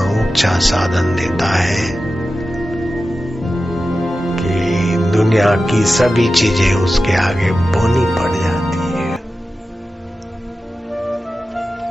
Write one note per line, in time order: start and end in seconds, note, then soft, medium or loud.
0.00 1.31 F2 medium
0.00 3.17 F2 medium
0.00 0.16 C3 soft
0.00 2.39 C3 medium
0.00 3.18 D#3 medium
0.00 3.18 G3 medium
0.00 0.51 A#3 soft
0.00 3.10 A#3 medium
0.00 3.18 A#3 medium
0.00 2.35 C4 medium
0.00 3.05 D#4 medium
0.00 3.06 D#4 medium
0.00 3.17 D#4 medium
0.00 2.35 C5 medium
0.00 3.06 A#6 medium
0.30 0.86 D#4 soft
0.65 1.21 A#3 medium
0.99 1.55 C3 soft
1.34 3.38 F2 soft
1.69 2.25 A#3 soft
2.04 2.59 C3 soft
2.38 2.94 D#4 medium
2.73 3.28 A#3 soft
3.08 3.42 C3 soft
3.41 7.37 F2 medium
3.41 5.39 F2 medium
3.41 4.90 F2 medium
3.41 5.40 F3 medium
3.41 7.38 G#3 medium
3.41 4.43 C4 medium
3.41 7.38 C4 medium
3.41 4.39 D4 medium
3.41 5.40 F4 medium
3.41 7.37 G#4 medium
3.41 7.38 C5 medium
3.41 5.39 F5 medium
3.41 7.44 F6 medium
3.68 4.08 G#4 medium
3.93 4.34 F4 medium
4.19 4.59 C4 medium
4.44 4.94 C4 medium
4.44 4.84 F4 soft
4.69 5.09 G#4 medium
4.93 7.41 F4 medium
4.93 5.33 C5 medium
5.18 5.58 G#4 medium
5.42 5.84 C3 medium
5.42 5.68 G3 medium
5.42 5.69 G4 medium
5.42 5.68 G5 loud
5.66 5.93 G#3 medium
5.66 6.08 G#4 medium
5.66 5.94 G#4 medium
5.66 5.92 G#5 medium
5.91 6.19 C4 medium
5.91 6.33 F4 medium
5.91 6.19 C5 medium
5.91 6.17 C6 loud
6.17 6.43 A#3 medium
6.17 6.57 C4 medium
6.17 6.43 A#4 medium
6.17 6.42 A#5 medium
6.41 7.40 A#3 medium
6.41 6.68 C4 medium
6.41 6.82 F4 medium
6.41 6.67 C5 medium
6.41 6.67 C6 medium
6.66 6.93 A#3 medium
6.66 7.07 G#4 medium
6.66 6.93 A#4 medium
6.66 6.91 A#5 medium
6.90 7.42 G#3 medium
6.90 7.42 G#4 medium
6.90 7.32 C5 medium
6.90 7.40 G#5 medium
7.17 7.42 G#4 medium
7.40 9.16 F2 medium
7.40 8.87 F2 medium
7.40 9.16 F2 medium
7.40 7.91 A#3 medium
7.40 9.16 A#3 medium
7.40 8.92 A#3 medium
7.40 9.16 C4 medium
7.40 8.40 D#4 medium
7.40 8.91 A#4 loud
7.40 9.16 A#4 medium
7.40 9.16 C5 medium
7.40 8.90 A#5 loud
7.40 9.16 D#6 medium
7.67 8.07 A#4 medium
7.92 8.42 C4 medium
7.92 8.32 D#4 medium
8.17 8.57 C4 soft
8.41 8.82 D#3 soft
8.41 8.90 A#3 medium
8.41 9.16 D4 medium
8.68 9.07 A#4 medium
8.90 9.16 G3 medium
8.90 9.16 A#3 medium
8.90 9.16 G4 medium
8.90 9.16 C5 medium
8.90 9.16 G5 loud